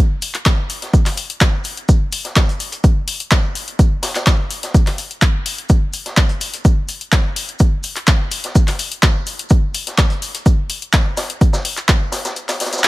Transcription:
0.22 open hi-hat loud
0.22 shaker medium
0.34 clap soft
0.34 closed hi-hat medium
0.46 kick loud
0.46 snare loud
0.46 clap loud
0.46 closed hi-hat medium
0.46 shaker medium
0.70 open hi-hat loud
0.70 shaker medium
0.82 snare soft
0.82 closed hi-hat medium
0.94 kick loud
0.94 closed hi-hat soft
0.94 shaker medium
1.05 snare soft
1.05 clap soft
1.05 open hi-hat medium
1.17 open hi-hat loud
1.17 shaker medium
1.30 closed hi-hat medium
1.41 kick loud
1.41 snare loud
1.41 clap loud
1.41 closed hi-hat medium
1.41 shaker medium
1.64 open hi-hat loud
1.64 shaker medium
1.77 closed hi-hat medium
1.89 kick loud
1.89 closed hi-hat soft
1.89 shaker medium
2.12 open hi-hat loud
2.12 shaker medium
2.24 snare soft
2.24 closed hi-hat medium
2.36 kick loud
2.36 snare loud
2.36 clap loud
2.36 closed hi-hat medium
2.36 shaker medium
2.49 closed hi-hat soft
2.60 open hi-hat loud
2.60 shaker medium
2.72 closed hi-hat soft
2.72 closed hi-hat medium
2.84 kick loud
2.84 closed hi-hat soft
2.84 shaker medium
3.08 open hi-hat loud
3.08 shaker medium
3.20 closed hi-hat medium
3.31 kick loud
3.31 snare loud
3.31 clap loud
3.31 closed hi-hat soft
3.31 shaker medium
3.55 open hi-hat loud
3.55 shaker medium
3.68 closed hi-hat medium
3.79 kick loud
3.79 closed hi-hat soft
3.79 shaker medium
4.03 snare loud
4.03 open hi-hat loud
4.03 shaker medium
4.15 snare loud
4.15 clap soft
4.15 closed hi-hat medium
4.15 shaker medium
4.26 kick loud
4.26 snare loud
4.26 clap loud
4.26 closed hi-hat soft
4.26 shaker medium
4.51 open hi-hat loud
4.51 shaker medium
4.63 snare soft
4.63 closed hi-hat medium
4.74 kick loud
4.74 closed hi-hat soft
4.74 shaker loud
4.86 snare soft
4.86 clap soft
4.86 open hi-hat medium
4.98 open hi-hat loud
4.98 shaker medium
5.11 closed hi-hat medium
5.22 kick loud
5.22 clap loud
5.22 closed hi-hat soft
5.22 shaker medium
5.46 open hi-hat loud
5.46 shaker medium
5.58 closed hi-hat medium
5.69 kick loud
5.69 closed hi-hat soft
5.69 shaker medium
5.93 open hi-hat loud
5.93 shaker medium
6.06 snare soft
6.06 closed hi-hat medium
6.17 kick loud
6.17 snare loud
6.17 clap loud
6.17 closed hi-hat soft
6.17 shaker medium
6.29 closed hi-hat soft
6.41 open hi-hat loud
6.41 shaker medium
6.54 closed hi-hat medium
6.54 closed hi-hat soft
6.65 kick loud
6.65 closed hi-hat soft
6.65 shaker medium
6.89 open hi-hat loud
6.89 shaker medium
7.01 closed hi-hat medium
7.12 kick loud
7.12 snare loud
7.12 clap loud
7.12 closed hi-hat soft
7.12 shaker medium
7.36 open hi-hat loud
7.36 shaker medium
7.49 closed hi-hat medium
7.59 kick loud
7.59 closed hi-hat soft
7.59 shaker medium
7.83 open hi-hat loud
7.83 shaker medium
7.96 clap soft
7.96 closed hi-hat medium
8.07 kick loud
8.07 snare loud
8.07 clap loud
8.07 closed hi-hat medium
8.07 shaker medium
8.31 open hi-hat loud
8.31 shaker medium
8.44 snare soft
8.44 closed hi-hat medium
8.55 kick loud
8.55 closed hi-hat soft
8.55 shaker loud
8.67 snare soft
8.67 clap soft
8.67 open hi-hat medium
8.79 open hi-hat medium
8.79 shaker medium
8.92 closed hi-hat medium
9.02 kick loud
9.02 snare loud
9.02 clap loud
9.02 closed hi-hat medium
9.02 shaker medium
9.27 open hi-hat loud
9.27 shaker medium
9.39 closed hi-hat medium
9.49 kick loud
9.49 closed hi-hat medium
9.49 shaker medium
9.74 open hi-hat loud
9.74 shaker medium
9.87 snare soft
9.87 closed hi-hat medium
9.98 kick loud
9.98 snare loud
9.98 clap loud
9.98 closed hi-hat medium
9.98 shaker medium
10.10 closed hi-hat soft
10.22 open hi-hat loud
10.22 shaker medium
10.34 closed hi-hat soft
10.34 closed hi-hat medium
10.46 kick loud
10.46 closed hi-hat medium
10.46 shaker medium
10.70 open hi-hat medium
10.70 shaker medium
10.82 closed hi-hat medium
10.93 kick loud
10.93 snare loud
10.93 clap loud
10.93 closed hi-hat medium
10.93 shaker medium
11.17 snare loud
11.17 open hi-hat loud
11.17 shaker medium
11.30 closed hi-hat medium
11.41 kick loud
11.41 closed hi-hat medium
11.41 shaker medium
11.53 snare medium
11.53 shaker medium
11.65 open hi-hat loud
11.77 clap soft
11.77 closed hi-hat medium
11.77 shaker medium
11.88 kick loud
11.88 snare loud
11.88 clap loud
11.88 closed hi-hat medium
11.88 shaker medium
12.12 snare loud
12.12 open hi-hat loud
12.12 shaker medium
12.25 snare loud
12.25 closed hi-hat medium
12.25 shaker medium
12.36 closed hi-hat medium
12.36 shaker medium
12.49 snare medium
12.49 clap soft
12.49 open hi-hat medium
12.49 shaker medium
12.60 snare medium
12.60 open hi-hat loud
12.60 shaker medium
12.66 snare medium
12.66 shaker medium
12.73 snare medium
12.73 closed hi-hat medium
12.73 shaker medium
12.78 snare medium
12.78 shaker medium
12.83 snare loud
12.83 clap loud
12.83 closed hi-hat medium
12.83 shaker medium

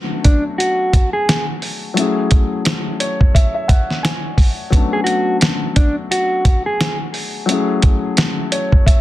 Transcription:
0.00 1.92 F#3 medium
0.00 1.94 A3 medium
0.00 1.93 B3 medium
0.00 1.93 C#4 medium
0.00 1.94 D4 medium
0.24 0.43 D4 medium
0.24 kick medium
0.24 closed hi-hat medium
0.58 1.10 F#4 medium
0.58 closed hi-hat medium
0.93 kick loud
0.93 closed hi-hat medium
1.13 1.45 G#4 medium
1.29 snare loud
1.29 closed hi-hat medium
1.62 open hi-hat soft
1.94 4.67 F#3 medium
1.94 4.68 A3 medium
1.94 4.69 C#4 medium
1.94 closed hi-hat loud
1.99 4.70 E4 medium
1.99 4.71 G#4 medium
2.31 kick medium
2.31 closed hi-hat medium
2.65 snare loud
2.65 closed hi-hat medium
3.00 3.32 C#5 medium
3.00 closed hi-hat medium
3.21 kick loud
3.34 3.53 E5 medium
3.34 kick medium
3.34 closed hi-hat medium
3.54 3.68 E5 medium
3.68 4.01 F#5 medium
3.68 kick loud
3.68 closed hi-hat medium
3.91 snare soft
4.03 4.68 G#5 medium
4.03 snare loud
4.03 closed hi-hat medium
4.38 kick medium
4.38 open hi-hat soft
4.70 7.43 F#3 medium
4.70 7.44 B3 medium
4.70 7.45 C#4 medium
4.70 kick loud
4.70 closed hi-hat loud
4.75 7.46 A3 medium
4.75 7.46 D4 medium
4.93 5.04 G#4 medium
5.04 5.36 F#4 medium
5.04 closed hi-hat medium
5.41 snare loud
5.41 closed hi-hat medium
5.76 5.95 D4 medium
5.76 kick medium
5.76 closed hi-hat medium
6.11 6.63 F#4 medium
6.11 closed hi-hat medium
6.45 kick loud
6.45 closed hi-hat medium
6.66 6.97 G#4 medium
6.81 snare loud
6.81 closed hi-hat medium
7.14 open hi-hat soft
7.46 9.01 F#3 medium
7.46 9.01 A3 medium
7.46 9.01 C#4 medium
7.46 closed hi-hat loud
7.51 9.01 E4 medium
7.51 9.01 G#4 medium
7.82 kick loud
7.82 closed hi-hat medium
8.17 snare loud
8.17 closed hi-hat medium
8.52 8.84 C#5 medium
8.52 closed hi-hat medium
8.72 kick medium
8.86 9.01 E5 medium
8.86 kick medium
8.86 closed hi-hat medium

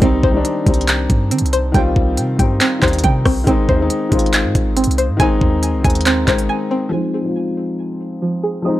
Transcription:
0.00 0.23 C2 loud
0.00 0.22 D#3 loud
0.00 0.23 G3 loud
0.00 1.30 C4 loud
0.00 0.24 C4 loud
0.00 kick loud
0.00 closed hi-hat medium
0.05 0.25 D#4 loud
0.23 0.44 C2 loud
0.23 1.52 C5 medium
0.23 kick medium
0.31 0.54 D#3 loud
0.31 0.55 G3 medium
0.31 0.56 C4 medium
0.37 0.57 D4 loud
0.45 closed hi-hat medium
0.64 1.08 C2 loud
0.64 1.23 D#3 medium
0.64 1.24 G3 medium
0.64 1.25 C4 medium
0.64 kick medium
0.64 closed hi-hat medium
0.70 1.26 D#4 medium
0.74 closed hi-hat medium
0.81 closed hi-hat medium
0.88 clap loud
0.88 closed hi-hat medium
1.10 1.33 G2 loud
1.10 kick loud
1.10 closed hi-hat medium
1.31 1.42 D#3 loud
1.31 2.60 C4 medium
1.31 closed hi-hat medium
1.39 1.73 C2 loud
1.39 closed hi-hat medium
1.46 closed hi-hat soft
1.53 2.81 C5 medium
1.53 closed hi-hat medium
1.72 1.95 C2 loud
1.72 2.17 D#3 loud
1.72 2.18 G3 loud
1.72 2.18 C4 loud
1.72 2.38 G5 loud
1.72 kick loud
1.72 closed hi-hat medium
1.78 2.19 F4 loud
1.96 2.19 C2 loud
1.96 kick medium
2.17 2.38 C3 loud
2.17 closed hi-hat medium
2.37 2.60 G2 loud
2.37 2.67 D#3 medium
2.37 2.68 G3 medium
2.37 2.69 C4 medium
2.37 3.03 G5 medium
2.37 kick loud
2.37 closed hi-hat medium
2.42 2.70 D#4 medium
2.61 3.24 C4 medium
2.61 clap loud
2.61 closed hi-hat medium
2.79 3.03 D#2 loud
2.79 3.24 D#3 loud
2.79 3.25 G3 medium
2.79 3.26 C4 medium
2.79 3.47 C5 medium
2.79 kick loud
2.79 clap medium
2.79 closed hi-hat soft
2.85 3.27 D#4 loud
2.85 closed hi-hat medium
2.93 closed hi-hat medium
2.99 closed hi-hat medium
3.04 3.25 C3 loud
3.04 3.47 G5 loud
3.04 kick loud
3.04 closed hi-hat medium
3.25 3.46 B1 loud
3.25 3.46 C4 medium
3.25 kick medium
3.25 cross-stick loud
3.25 open hi-hat medium
3.44 3.68 G#1 loud
3.44 3.67 D#3 loud
3.44 3.68 G#3 loud
3.44 4.75 C4 loud
3.44 3.69 C4 loud
3.44 kick loud
3.44 closed hi-hat medium
3.50 3.70 D#4 loud
3.69 3.89 D#2 loud
3.69 4.97 C5 medium
3.69 kick medium
3.77 4.00 D#3 medium
3.77 4.01 G#3 medium
3.77 4.02 C4 medium
3.82 4.02 D#4 loud
3.90 closed hi-hat medium
4.09 4.46 G#1 loud
4.09 4.68 D#3 loud
4.09 4.69 G#3 medium
4.09 4.70 C4 medium
4.09 kick loud
4.09 closed hi-hat medium
4.15 4.71 F4 medium
4.19 closed hi-hat medium
4.26 closed hi-hat medium
4.33 clap loud
4.33 closed hi-hat medium
4.44 4.55 G#2 loud
4.55 4.86 G#1 loud
4.55 kick loud
4.55 closed hi-hat medium
4.77 6.05 C4 medium
4.77 closed hi-hat medium
4.84 5.11 C2 loud
4.84 closed hi-hat medium
4.91 closed hi-hat soft
4.98 6.26 C5 medium
4.98 closed hi-hat medium
5.09 5.19 G#2 loud
5.17 5.40 G#1 loud
5.17 5.62 D#3 loud
5.17 5.63 G#3 loud
5.17 5.64 C4 loud
5.17 5.83 G#5 loud
5.17 kick loud
5.17 closed hi-hat medium
5.22 5.64 D#4 loud
5.41 5.75 D#2 loud
5.41 kick medium
5.63 closed hi-hat medium
5.74 5.84 C2 loud
5.82 6.26 D#2 loud
5.82 6.12 D#3 medium
5.82 6.13 G#3 medium
5.82 6.14 C4 medium
5.82 6.48 G#5 medium
5.82 kick loud
5.82 closed hi-hat medium
5.87 6.15 D#4 medium
5.87 closed hi-hat medium
5.95 closed hi-hat medium
6.01 closed hi-hat medium
6.06 6.70 C4 medium
6.06 clap loud
6.06 closed hi-hat medium
6.25 6.48 G#1 loud
6.25 6.70 D#3 medium
6.25 6.71 G#3 medium
6.25 6.72 C4 medium
6.25 6.92 C5 medium
6.25 kick loud
6.25 clap medium
6.25 closed hi-hat medium
6.31 6.73 D#4 medium
6.38 closed hi-hat medium
6.49 6.92 G#5 loud
6.71 6.92 C4 medium
6.89 7.12 F3 loud
6.89 8.21 F3 medium
6.89 7.13 G#3 medium
6.89 7.14 C4 loud
6.95 7.15 D#4 loud
7.14 8.42 G#4 medium
7.22 7.81 F3 medium
7.22 7.82 G#3 medium
7.22 7.83 C4 medium
7.28 7.84 F4 medium
8.22 8.79 F3 medium
8.43 8.79 G#4 medium
8.62 8.79 F3 loud
8.62 8.79 G#3 medium
8.62 8.79 C4 loud
8.62 8.79 D#6 loud
8.68 8.79 D#4 loud

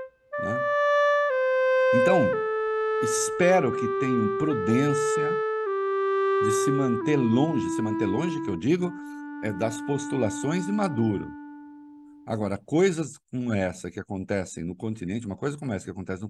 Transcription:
0.33 1.31 D5 loud
1.30 2.34 C5 loud
2.33 3.40 A4 loud
3.41 4.52 G4 loud
4.50 5.68 A4 loud
5.66 7.03 G4 loud
7.01 8.62 E4 medium
8.79 12.51 D4 medium

